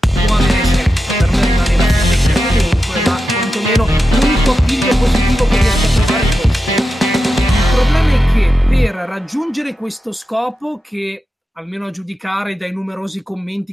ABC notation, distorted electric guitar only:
X:1
M:4/4
L:1/16
Q:"Swing 16ths" 1/4=129
K:Fm
V:1 name="Distorted electric guitar" clef=bass
z F, z E, B, F, z3 A, z2 B, z2 A,- | A, F, z E, B, F, z3 A, z2 B, z2 A, | z E, z =D, G, E, z3 G, z2 G, z2 G,- | G, E, z =D, G, E, z3 G, z2 G, z2 G, |
F,2 z12 z2 | z16 |]